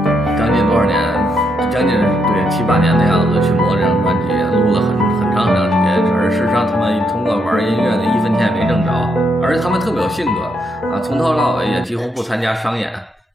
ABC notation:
X:1
M:6/8
L:1/16
Q:3/8=42
K:Emix
V:1 name="Grand piano"
d f B d b a b f B d b f | B g B B,, b a b g B2 b g | d a A d a g a d A d a d | e g B e b a b g B e b g |]
V:2 name="Grand piano" clef=bass
D,, D, F, B,2 B,2 B, F, D, F, D, | E,, B,, G, B,2 B,2 B, G, B,, G, B,, | F,, F, A, D2 D2 D A, F, A, F, | E,, B,, B,2 z4 B, B,, B, B,, |]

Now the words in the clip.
将近多少年，将近对七八年的样子去磨这张专辑，录了很很长很长时间。而事实上，他们通过玩音乐呢，一分钱也没挣着，而且他们特别有性格啊，从头到尾也几乎不参加商演，